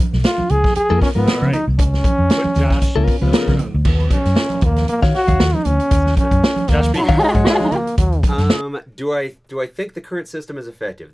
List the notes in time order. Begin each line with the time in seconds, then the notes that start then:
0.13 B1, snare, high conga
0.24 F4, snare, closed hi-hat
0.38 muted fingered electric bass stroke, muted conga, high conga
0.49 C#2 G#4, closed hi-hat, low conga
0.64 kick, snare, high conga
0.75 G#4, muted fingered electric bass stroke, closed hi-hat
0.89 F2 B3 F4 A#4, muted conga
1.02 C#4, kick, snare, open hi-hat
1.15 G#2 B3 F4 A#4, high conga
1.27 snare, closed hi-hat
1.42 C#3, muted conga, high conga
1.53 D#4, closed hi-hat, low conga
1.67 C2
1.79 C#2 C#4, kick, closed hi-hat, muted conga, low conga
1.94 snare, muted conga
2.04 kick, closed hi-hat, high conga
2.18 F2, high conga
2.30 snare, closed hi-hat
2.44 muted fingered electric bass stroke, muted conga, high conga
2.56 D#2, snare, closed hi-hat, low conga
2.70 kick, snare, high conga
2.82 muted fingered electric bass stroke, kick, closed hi-hat
2.95 C#2 B3 F4 A#4, muted conga
3.08 kick, open hi-hat
3.21 C#2 B3 F4 B4, high conga
3.33 B3 F4 A#4, snare, closed hi-hat
3.48 C#3, kick, snare, muted conga, high conga
3.59 closed hi-hat, low conga
3.74 D2
3.85 D#2, kick, crash, muted conga, low conga
4.00 closed hi-hat, muted conga
4.10 C#4, kick, closed hi-hat, high conga
4.25 F#2, snare, closed hi-hat
4.36 snare, muted conga
4.50 closed hi-hat, high conga
4.61 D#2 A#3, kick, closed hi-hat, low conga
4.76 snare, closed hi-hat, high conga
4.88 A#3, muted fingered electric bass stroke, closed hi-hat
5.01 D#3 F#4 C#5 F5, kick, snare, muted conga
5.14 F#4, snare, open hi-hat
5.27 D#2 F#4 C#5 F5, kick, closed hi-hat, high conga
5.40 D#2, snare
5.54 D#4, closed hi-hat, muted conga, high conga
5.65 D2 C#4, closed hi-hat, low conga
5.80 closed hi-hat
5.91 D#2, kick, closed hi-hat, muted conga, low conga
6.06 snare, muted conga
6.17 C#4, kick, closed hi-hat, high conga
6.31 F#2, kick, closed hi-hat
6.43 snare, muted conga
6.56 closed hi-hat, muted conga, high conga
6.68 D#2 A#3, kick, snare, closed hi-hat, low conga
6.83 snare, closed hi-hat, high conga
6.94 F#3, muted fingered electric bass stroke, closed hi-hat
7.08 D#3 F#4 C#5 F5, kick, closed hi-hat, muted conga
7.20 G#3, open hi-hat
7.34 G#2 F#4 C#5 F#5, kick, closed hi-hat, high conga
7.45 F#4 C#5 F5, snare, muted conga
7.60 snare, closed hi-hat, high conga
7.72 A#3, closed hi-hat, low conga
7.87 closed hi-hat
7.98 D#2 F#3, kick, closed hi-hat, low conga
8.12 closed hi-hat
8.23 kick, closed hi-hat, high conga
8.38 F#2, snare, closed hi-hat
8.50 snare